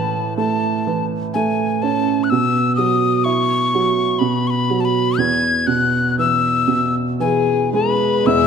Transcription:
Already playing: A2 E3 A5
0.37 A3 A5
0.87 E3
1.34 A3 G#5
1.82 C#4 A5
2.24 F#6
2.30 B2 E6
2.76 F#3 D#6
3.24 E4 C#6
3.75 F#3
4.19 B2 B5
4.47 B5 C#6
4.70 F#3
4.80 A5
4.85 B5
5.18 E2 G#6
5.67 B2 F#6
6.18 E3 E6
6.68 B2
7.20 E3 G#4 G#5
7.73 G#3 B4 B5
8.25 E2 B2 G#3 E5 E6

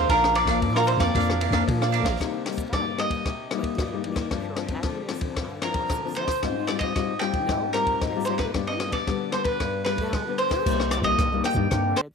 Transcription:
0.09 A#1 A#2 F3 A#3 D4 A#4 D5 F5, kick, ride
0.24 cross-stick
0.35 D4 A#4 D5 F5, ride
0.45 A#1 F3 A#3 D4 A#4 D5, kick, cross-stick, ride
0.50 F5
0.62 A#2 F3, kick, ride
0.75 F3 A#3 D4 A#4 D5 F5, cross-stick
0.79 A#4
0.87 C5, ride
0.97 F2 F3 A#3 D4 D5 F5, kick, cross-stick, ride
1.02 A#4
1.15 F2 A#2 F3 A#3 D4 A#4 D5 F5, kick, ride
1.30 cross-stick
1.40 D4 A#4 D5 F5, ride
1.51 F2 F3 A#3 D4 A#4 D5 F5, kick, cross-stick, ride
1.67 A#2 F3, kick, ride
1.81 F3 A#3 D4 A#4 D5 F5, cross-stick
1.92 D4 A#4 D5 F5, ride
2.03 A#1 A#4 D5 F5, kick, cross-stick, ride
2.20 C3 G3 A#3 D#4, kick, cross-stick, ride
2.46 G3 A#3 D#4, cross-stick, ride
2.58 kick, ride
2.73 G2 G3 A#3 D#4 D5, kick, cross-stick, ride
2.98 G3 A#3 D#4 D#5, cross-stick, ride
3.10 kick, ride
3.26 C3, kick, cross-stick, ride
3.51 G3 A#3 D#4, cross-stick, ride
3.63 kick, ride
3.78 G2, kick, cross-stick, ride
3.93 G3 A#3 D#4
4.04 G3 A#3 D#4, ride
4.16 kick, cross-stick, ride
4.31 G2 F3 C4 D4, kick, cross-stick, ride
4.56 F3 C4 D4, cross-stick, ride
4.68 F3 C4 D4, kick, ride
4.83 D3 F3 C4 D4, kick, cross-stick, ride
5.09 F3 C4 D4, cross-stick, ride
5.21 kick, ride
5.36 G2, kick, cross-stick, ride
5.62 F3 C4 D4 A#4, cross-stick, ride
5.74 kick, ride
5.90 D3, kick, cross-stick, ride
6.05 F3 C4 D4
6.15 F3 C4 D4 C5, ride
6.28 kick, cross-stick, ride
6.43 G#2 G3 C4 F4, kick, cross-stick, ride
6.67 G3 C4 F4 D5, cross-stick, ride
6.79 G3 C4 D#5, kick, ride
6.83 F4
6.96 G#2 G3 C4 F4, kick, cross-stick, ride
7.19 G3 C4 F4 G5, cross-stick, ride
7.33 kick, ride
7.48 G#2, kick, cross-stick, ride
7.73 G3 C4 F4 A#4, cross-stick, ride
7.87 kick, ride
8.01 G#2, kick, cross-stick, ride
8.16 G3 C4 F4
8.25 G3 C4 F4 C5, ride
8.38 B4, kick, cross-stick, ride
8.54 G2 G3 B3 D4, kick, cross-stick, ride
8.67 D#5
8.80 cross-stick, ride
8.92 G3 B3 D4 D5, kick, ride
9.07 D3 G3 B3 D4, kick, cross-stick, ride
9.32 G3 B3 D4 C5, cross-stick, ride
9.44 B4, kick, ride
9.60 G2, kick, cross-stick, ride
9.85 G3 B3 D4 B4, cross-stick, ride
9.98 kick, ride
10.13 D3, kick, cross-stick, ride
10.28 G3 B3 D4
10.38 C5, ride
10.51 kick, cross-stick, ride
10.66 C2 C3 G3 A#3 D#4, kick, crash
10.80 cross-stick
10.91 D5, cross-stick, closed hi-hat
11.02 C2 G3 A#3 D#4 D#5, kick, closed hi-hat
11.18 C2 G2, kick, cross-stick, closed hi-hat
11.32 G3 A#3 D#4
11.44 G5, cross-stick, closed hi-hat
11.54 G2 G3 A#3 D#4, kick
11.70 G2 C3 G3 A#3 D#4, kick, cross-stick, closed hi-hat
11.96 C5, cross-stick, closed hi-hat

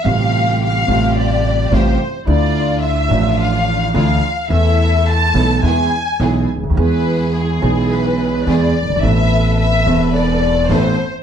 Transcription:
0.04 A1 A2 C3 G3 A3 F4 G4 F5
0.61 F5
0.87 A1 A2 C3 G3 A3 F4 G4
0.91 F4
1.17 D5
1.72 A1 A2 C3 G3 A3 F4 G4 C5
2.25 D2 D3 A3 D4 E4 F4 D5
2.83 E5
3.08 A1 A2 F3 A3 D4 F4
3.39 F5
3.94 D2 D3 E3 A3 D4 E4 F4 F5
4.48 E2 E3 A3 B3 E4 A4 E5
4.52 A4
5.07 A5
5.34 B1 B2 E3 A3 B3 E4 A4
5.62 E2 E3 G#3 B3 E4 G#4 G#5
6.20 B1 B2 E3 G#3 B3 E4 G#4
6.56 C#2
6.63 D2
6.70 D#2
6.77 E2 E3 G#3 B3 E4 G#4 B4
7.34 G#4
7.60 B1 B2 E3 G#3 B3 E4 G#4
7.91 B4
8.47 E2 E3 G#3 B3 E4 G#4 D5
8.82 F#1
8.89 G1
8.96 G#1
9.01 A1 A2 E3 B3 C4 A4 B4 E5
9.59 E5
9.85 E1 E2 E3 B3 C4 A4 B4
9.89 A4
10.15 D5
10.69 A1 A2 E3 B3 C4 A4 B4 C5

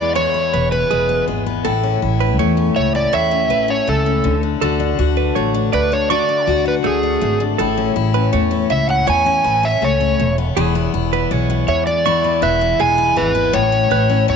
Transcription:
Already playing: E2 G#3 B3 E4
0.00 D5
0.15 E2 E4 C#5
0.34 B3
0.54 E1 E4 B4
0.72 B3 B4
0.91 E1 G#3 G#4
1.09 B3
1.28 G#1 G#3
1.46 B3
1.65 A1 A2 E4 A4
1.83 C#4
2.02 A1 E4
2.20 C#4 B4
2.39 E2 A3 C#5
2.57 C#4
2.76 C#2 A3 C#5 E5
2.95 C#4 D5
3.13 E2 A2 E4 C#5 E5
3.31 C#4
3.50 A1 E4 B4
3.68 C#4 C#5
3.87 C#2 A3 A4
4.06 C#4
4.24 D2 D3
4.43 D4
4.61 D2 D3 F#4 A4
4.80 D4
4.99 D2 F#4
5.17 D4 B4
5.35 A1 A3 C#5
5.54 D4
5.73 D2 A3 B4 D5
5.92 D4 C#5
6.10 D3 F#4 D5 C#6
6.29 D4
6.47 D2 F#4 B4
6.65 D4 B4
6.84 D2 A3 G#4
7.03 D4
7.21 G#1 A3
7.40 D4
7.58 A1 A2 E4 A4
7.77 C#4
7.96 A1 E4
8.14 C#4 B4
8.33 E2 A3 C#5
8.51 C#4
8.70 C#2 A3 E5
8.89 C#4 F#5
9.07 E2 A2 E4 C#5 G#5
9.26 C#4
9.44 A1 E4 B4
9.63 C#4 E5
9.82 C#2 A3 C#5
10.01 C#4
10.20 E1 E2
10.38 B3
10.57 E1 E2 E4 G#4
10.75 B3
10.94 E1 E4
11.13 B3 B4
11.31 B1 G#3 C#5
11.50 B3
11.68 E2 G#3 C#5 E5
11.87 B3 D5
12.05 E2 E4 C#6
12.24 B3
12.42 E1 E4 B4 E5
12.61 B3
12.79 E1 G#3 G#4 G#5
12.98 B3
13.16 G#1 G#3 B4
13.35 B3
13.53 A1 A2 C#5
13.72 C#4
13.91 A1 E4 B4
14.10 C#4
14.28 E2 A3 C#5

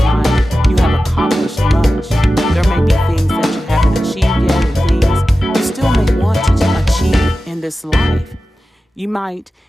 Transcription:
Already playing: A1 D4
0.00 G4 A4
0.11 G3 A3 D4 F#4, muted clean electric guitar stroke
0.24 B1 D4 G4 A4, snare, closed hi-hat, cowbell, high conga
0.38 muted clean electric guitar stroke, kick, snare
0.50 D#1 D4 G4 B4, closed hi-hat, high conga
0.64 G3 A3 D4 F#4, muted clean electric guitar stroke, kick
0.77 E1 D4 G4 A4, kick, closed hi-hat, cowbell, muted conga
1.04 E1, muted clean electric guitar stroke, closed hi-hat, muted conga
1.17 G3 A3 D4 F#4 G4 A4
1.31 snare, closed hi-hat, cowbell, high conga
1.44 muted clean electric guitar stroke
1.57 G1 D4 G4 B4, closed hi-hat
1.70 G3 A3 D4 F#4, muted clean electric guitar stroke, kick
1.84 muted clean electric guitar stroke, kick, closed hi-hat, cowbell, low conga
1.98 muted clean electric guitar stroke
2.10 A1 D4 G4 A4, snare, closed hi-hat, muted conga, low conga
2.23 G3 A3 D4 F#4, muted clean electric guitar stroke, kick
2.37 D4 G4 A4, snare, closed hi-hat, cowbell, high conga
2.50 E2, muted clean electric guitar stroke, snare
2.63 D4 G4 B4, kick, closed hi-hat, high conga
2.76 F1 G3 A3 D4 A4, muted clean electric guitar stroke
2.90 F#1 C#4 E4 A4, kick, closed hi-hat, cowbell, muted conga
3.16 F#1, muted clean electric guitar stroke, closed hi-hat, muted conga
3.29 F#3 A3 C#4 E4 A4
3.43 snare, closed hi-hat, cowbell, high conga
3.56 muted clean electric guitar stroke
3.68 A1 C#4 E4 B4, open hi-hat
3.82 F#3 A3 C#4 E4, muted clean electric guitar stroke, kick
3.95 muted clean electric guitar stroke, closed hi-hat, cowbell, low conga
4.08 muted clean electric guitar stroke
4.22 B1 C#4 E4 A4, kick, snare, closed hi-hat, muted conga
4.35 F#3 A3 C#4 E4, muted clean electric guitar stroke
4.48 C#2 C#4 E4 A4, snare, closed hi-hat, cowbell, high conga
4.62 muted clean electric guitar stroke, kick, snare
4.74 F1 C#4 E4 B4, closed hi-hat, high conga
4.89 F#3 A3 C#4 F#4, muted clean electric guitar stroke, kick
5.02 F#1 C#4 E4 A4, kick, closed hi-hat, cowbell, muted conga
5.29 F#1, muted clean electric guitar stroke, kick, closed hi-hat, muted conga
5.41 F#3 A3 C#4 E4 F#4 A4
5.55 snare, closed hi-hat, cowbell, high conga
5.69 muted clean electric guitar stroke
5.81 A1 C#4 E4 B4, open hi-hat, low conga
5.94 F#3 A3 C#4 F#4, muted clean electric guitar stroke, kick
6.07 muted clean electric guitar stroke, kick, closed hi-hat, cowbell
6.21 F#2, muted clean electric guitar stroke
6.34 C#4 E4 A4, snare, closed hi-hat, muted conga, low conga
6.47 F#2 F#3 A3 C#4 E4, muted clean electric guitar stroke, kick
6.60 F#2 C#4 E4 A4, snare, closed hi-hat, cowbell, high conga
6.74 F#1, muted clean electric guitar stroke, snare
6.86 C#4 E4 B4, kick, open hi-hat, high conga
6.99 D#1 F#3 A3 C#4 F#4, muted clean electric guitar stroke
7.13 E1 G3 A3 D4 F#4 G4 A4, kick, snare, cowbell, muted conga
7.92 E1 G3 A3 D4 F#4 G4 A4, kick, crash, cowbell, muted conga

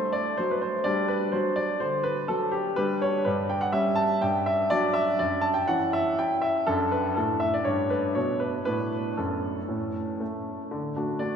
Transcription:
Already playing: A3 D4 C5
0.13 D5
0.37 F#3 C5
0.51 B4
0.62 C5
0.84 G3 D4 D5
1.08 B4
1.32 F#3 C5
1.56 D5
1.80 D3 C5
2.03 B4
2.28 F#3 A4
2.51 G4
2.76 G3 D4 B4
3.02 C#5
3.25 G2 B4
3.50 G5
3.61 F#5
3.72 G3 C#4 E5
3.95 A5
4.22 G2 G5
4.46 E5
4.70 F#3 D4 D5
4.93 E5
5.19 F#2 D5
5.41 A5
5.54 G5
5.68 E3 C#4 F#5
5.93 E5
6.19 E4 G5
6.42 E5
6.67 F#2 D4 A4
6.92 B4
7.16 A2 A4
7.40 E5
7.54 D5
7.65 G2 D4 C#5
7.90 B4
8.15 B2 C#5
8.40 B4
8.65 A2 D4 B4
9.17 F#2 A4
9.68 A2 C#4
10.20 A3
10.71 D3
10.96 A3 D4 F#4
11.19 A3 D4 F#4 D5

